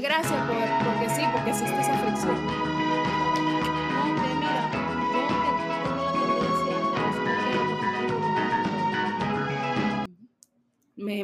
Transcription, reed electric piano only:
0.24 E3 G#3 B3 C#4 G#4
1.64 E3 G#3 B3 C#4 F#4
1.72 G#4
2.21 F#3 G#3 B3 D#4 F#4
2.29 G#4
3.89 F#3 G#3 B3 D4 G#4
3.97 D#4
4.73 E3 G#3 B3 C#4 G#4
6.14 E3 G#3 B3 C#4 F#4
6.21 G#4
6.97 F#3 G#3 B3 D#4 G#4
8.36 F#3 G#3 B3 D#4 G#4
9.20 D#3 G#3 B3 C#4 G#4
9.26 E3

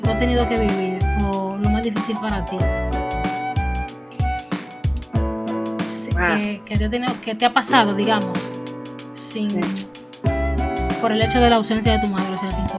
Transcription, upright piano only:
0.02 C#3 C#4 E4 G4
0.07 G5
0.36 C#3 C#4 E4 G4
0.41 E5
1.97 G5 C#6
2.14 F#5 B5
2.31 E5 A5
2.48 C#5 G5
2.57 B2 B3 D4 A4
2.62 C#5
2.91 B2 B3 D4 A4
2.95 C#5
5.13 A2 A3 E4 B4
5.18 C#5
5.46 A2 A3 E4 B4
5.51 C#5
7.67 B2 B3 D4 A4
7.72 C#5
8.02 B2 B3 D4 A4
8.06 C#5
10.24 C#3 C#4 E4 G4
10.28 G5
10.57 C#3 C#4 E4 G4
10.62 E5
12.18 G5 C#6
12.36 F#5 B5
12.52 E5 A5
12.70 C#5 G5

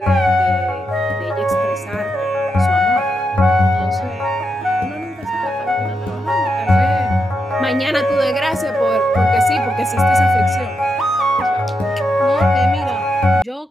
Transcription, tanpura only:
Already playing: C#2 G#2 C#3
0.23 C#2
0.85 G#2
1.46 C#3
2.09 C#3
2.71 C#2
3.32 G#2
3.92 C#3
4.53 C#3
5.16 C#2
5.76 G#2
6.38 C#3
6.69 G#2
7.31 C#3
7.92 C#3
8.52 C#2
9.13 G#2
9.75 C#3
10.36 C#3
10.97 C#2
11.56 G#2
12.17 C#3
12.76 C#3
13.38 C#2

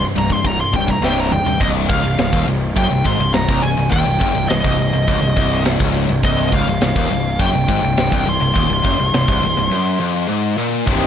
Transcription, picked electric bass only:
0.16 C1
0.44 C1
0.73 C1
1.02 C1
1.61 C1
1.89 C#1
2.04 C1
2.19 C1
2.33 D#1
2.47 C1
2.77 F#1
2.90 C1
3.05 G#1
3.19 C1
3.34 C1
3.48 C1
3.63 C1
3.77 C1
3.92 D#1
4.06 C1
4.21 F#1
4.35 C1
4.50 C1
4.65 C1
4.79 C1
4.93 C1
5.08 C#1
5.23 C1
5.37 C1
5.80 C#1
6.10 C1
6.23 C1
6.52 C#1
6.67 C1
6.81 C1
6.96 D#1
7.10 C1
7.39 F#1
7.53 C1
7.69 G#1
7.83 C1
7.97 C1
8.12 C1
8.25 C1
8.40 C1
8.56 D#1
8.69 C1
8.85 F#1
8.98 C1
9.13 C1
9.28 C1
9.42 C1
9.56 C1
10.87 C1

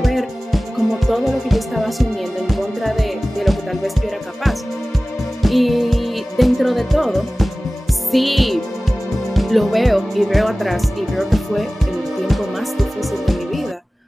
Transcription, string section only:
0.04 A#3 G4 A4 C5 F5
2.00 A3 D#4 D5
3.97 A#3 C5
5.69 F#3 C5
7.89 G3 A#3 F4 A4 C5
9.85 A2 D#4 D5
11.82 C4 A#4
13.53 C4 F#4

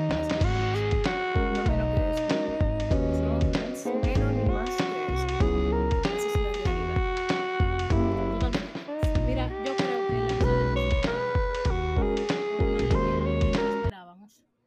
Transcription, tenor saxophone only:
Already playing: D#4
0.44 F#4
0.75 G#4
1.06 F#4
1.68 D#4
2.94 C#4
3.87 C4
4.49 F#4
5.42 G#4
5.72 A#4
6.05 G#4
6.67 F#4
7.92 E4
8.88 D#4
9.50 G4
10.44 B4
10.76 C#5
11.07 B4
11.71 F#4
12.02 G#4
12.95 C5
13.20 C5
13.27 C#5
13.57 A#4

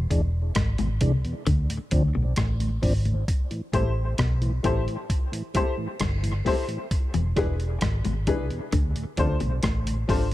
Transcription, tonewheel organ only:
0.10 E3 G#3 D4
0.79 E2 B2
1.01 E3 G#3 D4
1.25 E2 B2
1.70 D2 A2
1.92 F3 C4 D4
2.15 D2 A2
2.60 D2 A2
2.82 F3 C4 D4
3.06 D2 A2
3.51 A2 E3
3.73 G3 A3 C4
4.41 A2 E3
4.63 G3 A3 C4
4.86 A2 E3
5.32 A2 E3
5.54 G3 A3 C4
5.77 A2 E3
6.23 A2 E3
6.45 G3 A3 C4
6.68 A2 E3
7.14 E2 B2
7.36 E3 G#3 D4
8.04 E2 B2
8.27 E3 G#3 D4
8.50 E2 B2
8.96 D2 A2
9.17 F3 C4 D4
9.40 D2 A2
9.86 D2 A2
10.08 F3 C4 D4

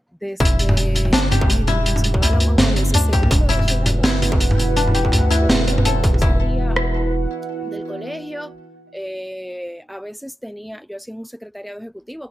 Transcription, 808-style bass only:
0.40 E1
1.13 F#1
1.50 E1
2.22 D2
2.58 F#1
2.95 D2
3.31 E1
4.04 F#1
4.40 E1
5.12 D2
5.49 E1
6.22 E1

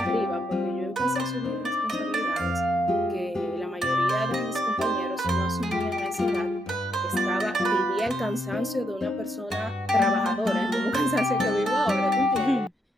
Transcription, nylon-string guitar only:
0.05 G3 C4 F4
0.51 G3 C4 F4
0.99 C3
1.44 C4 D4 D#4
1.93 C4 D4 D#4
2.39 F2
2.88 G#3 F4 G4
3.35 G#3 F4 G4
3.83 C3
4.31 C4 D#4 G4
4.77 C4 D#4 G4
5.24 F2
5.72 G3 G#3 F4
6.18 G3 G#3 F4
6.66 G2
7.12 G3 B3 F4
7.59 G3 B3 F4
8.06 C3
8.52 C4 D4 D#4
9.01 C4 D4 D#4
9.50 G2
9.97 G3 A3 A#3
10.45 G3 A3 A#3
10.93 C3
11.39 G3 C4 D#4
11.86 G3 C4 D#4
12.35 D3

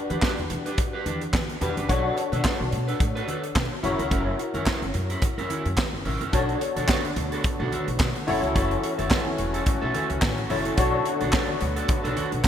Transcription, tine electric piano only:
Already playing: D4 F#4 G4 B4
1.61 D4 F#4 G4 B4
1.88 D4 F#4 A4 C#5
3.83 E4 F#4 A4 C#5
3.90 A#4
6.32 D4 F#4 A4 C#5
8.27 E4 F#4 A4 C#5
10.50 E4 F#4 A4 C#5
10.77 D4 F#4 A4 C#5

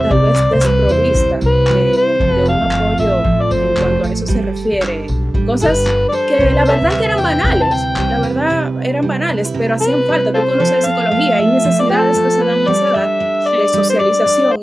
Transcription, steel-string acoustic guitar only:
Already playing: G3 C4 E4 B4
0.11 C3
0.37 C4
0.64 G3
0.90 E4
1.17 C3
1.43 C4
1.70 G3
2.21 F3 A4
2.73 A3
2.98 F4
3.25 F3
3.51 C4
3.77 A3
4.04 A4
4.28 G3 A4
4.82 D4
5.35 G3
5.60 D4
5.86 D4
6.12 A4
6.40 C3 B4
6.93 G3
7.18 E4
7.45 C3
7.71 C4
7.98 G3
8.23 B4
8.50 C3 B4
9.03 G3
9.29 D4
9.45 E4
9.54 C3
9.81 C4
10.09 G3
10.60 F3 A4
10.85 C4
11.12 A3
11.38 F4
11.64 F3
11.89 C4
12.15 A3
12.68 G3 A4
12.95 D4
13.20 D4
13.73 G3
14.00 D4
14.26 D4

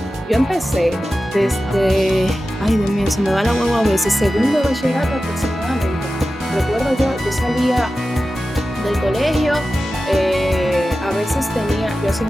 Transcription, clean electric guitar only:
0.13 muted clean electric guitar stroke
0.33 E3 A3 C#4 E4
0.53 muted clean electric guitar stroke
0.72 muted clean electric guitar stroke
0.93 E3 A3 C#4 E4
1.13 muted clean electric guitar stroke
1.32 F#3 B3 F#4 G#4
1.51 muted clean electric guitar stroke
1.69 muted clean electric guitar stroke
1.89 B2
2.08 B3
2.28 D#4
2.49 G#4
2.68 D#4
2.88 B3
3.06 D#4
3.26 F#3
3.44 E3 G#3 B3 E4 G#4
3.62 E3 G#3 B3 E4 G#4
3.83 E3 G#3 B3 E4 G#4
4.03 E3 G#3 B3 E4 G#4
4.23 E3 G#3 B3 E4 G#4
4.43 E3 G#3 B3 E4 G#4
4.62 E3 G#3 B3 E4 G#4
4.82 E3 G#3 B3 E4 G#4
5.02 E3 G#3 B3 E4 G#4
5.21 E3 G#3 B3 E4 G#4
5.40 E3 G#3 B3 E4 G#4
5.61 E3 G#3 B3 E4 G#4
5.80 E3 G#3 B3 E4 G#4
6.00 E3 G#3 B3 E4 G#4
6.20 E3 G#3 B3 E4 G#4
6.39 E3 G#3 B3 E4 G#4
6.59 B2 D#3 F#3 B3 F#4
6.79 B2 D#3 F#3 B3 F#4
6.98 B2 D#3 F#3 B3 F#4
7.18 B2 D#3 F#3 B3 F#4
7.38 B2 D#3 F#3 B3 F#4
7.57 B2 D#3 F#3 B3 F#4
7.77 B2 D#3 F#3 B3 F#4
7.96 B2 D#3 F#3 B3 F#4
8.15 B2 D#3 F#3 B3 F#4
8.35 B2 D#3 F#3 B3 F#4
8.54 B2 D#3 F#3 B3 F#4
8.74 B2 D#3 F#3 B3 F#4
8.94 B2 D#3 F#3 B3 F#4
9.14 B2 D#3 F#3 B3 F#4
9.32 B2 D#3 F#3 B3 F#4
9.53 B2 D#3 F#3 B3 F#4
9.73 A2 E3 A3 C#4 E4
9.93 A2 E3 A3 C#4 E4
10.11 A2 E3 A3 C#4 E4
10.32 A2 E3 A3 C#4 E4
10.50 A2 E3 A3 C#4 E4
10.69 A2 E3 A3 C#4 E4
10.89 A2 E3 A3 C#4 E4
11.09 A2 E3 A3 C#4 E4
11.28 A2 E3 A3 C#4 E4
11.47 A2 E3 A3 C#4 E4
11.68 A2 E3 A3 C#4 E4
11.88 A2 E3 A3 C#4 E4
12.06 A2 E3 A3 C#4 E4

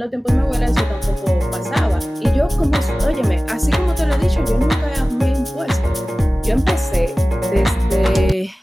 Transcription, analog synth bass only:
0.28 D#1
0.53 D#1
0.67 A#1
1.02 D#1
1.90 D#2
2.25 D#1
2.50 D#1
2.64 A#1
2.99 D#1
3.62 A#1
3.98 A#1
4.22 D#1
4.47 D#1
4.60 A#1
4.96 D#1
5.84 D#2
6.19 D#1
6.43 D#1
6.57 A#1
6.93 D#1
7.55 A#1
7.91 A#1
8.15 D#1

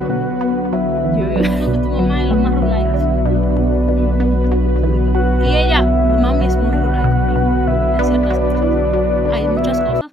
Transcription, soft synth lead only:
0.09 F#5
0.73 E5
1.36 D5
1.99 F#5
2.62 E5
3.25 D5
5.15 F#5
5.78 E5
6.41 F#5
7.67 E5
7.99 D5
9.57 E5

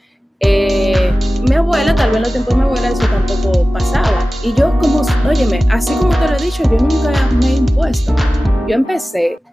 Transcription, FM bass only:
0.44 F1
1.10 F1
1.36 D#1
1.47 F1
1.73 G#1
1.88 F1
2.50 D#1
3.17 D#1
3.43 C#2
3.54 D#1
3.80 F#1
3.94 D#1
4.57 G#1
5.24 G#1
5.50 F#1
5.61 G#1
5.87 B1
6.01 G#1
6.64 C2
7.31 C2
7.57 A#1
7.68 C2
7.94 D#2
8.08 C2
8.45 F1

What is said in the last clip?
Eh, mi abuela, tal vez en los tiempos de mi abuela eso tampoco pasaba. Y yo como, óyeme, así como te lo he dicho, yo nunca me he impuesto. Yo empecé